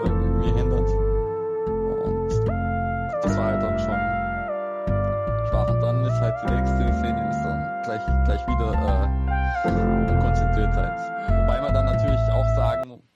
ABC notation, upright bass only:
X:1
M:4/4
L:1/16
Q:"Swing 16ths" 1/4=75
K:F
V:1 name="Upright bass" clef=bass
F,,,2 G,,,4 z2 F,,, z F,,, A,,, F,,,3 z | G,,,2 F,,,4 z2 G,,, z A,,, B,,, B,,,3 z | C,,2 D,,4 z2 C,, z C,, D,, C,,3 z | F,,,2 E,,,4 z2 F,,, z G,,, A,,, A,,,3 z |]